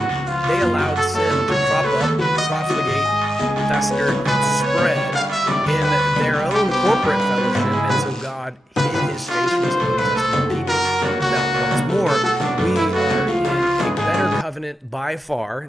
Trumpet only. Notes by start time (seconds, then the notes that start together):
Already playing: F#4
0.28 F4
0.97 A4
1.15 A4
1.50 C#5
1.85 B4
2.02 A4
2.20 B4
2.38 D#5
2.55 D#5
4.27 B4
4.63 C#5
5.15 F5
5.32 E5
5.49 D5
5.67 B4
5.83 B4
6.54 G4
6.71 G4
7.05 B4
7.57 E4
7.90 B4
8.77 B4
8.94 B4
9.30 F4
9.46 F4
9.64 C5
9.98 B4
10.16 A4
10.68 A#4
11.03 F#4
11.21 F#4
12.07 A4
12.24 A4
12.42 D4
12.77 E4
12.95 F#4
13.47 F4
13.81 G#4
13.98 G#4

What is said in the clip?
They allowed sin to crop up, profligate, fester, and spread in their own corporate fellowship. And so God hid his face from his Old Testament people. Now, once more, we are in a better covenant by far.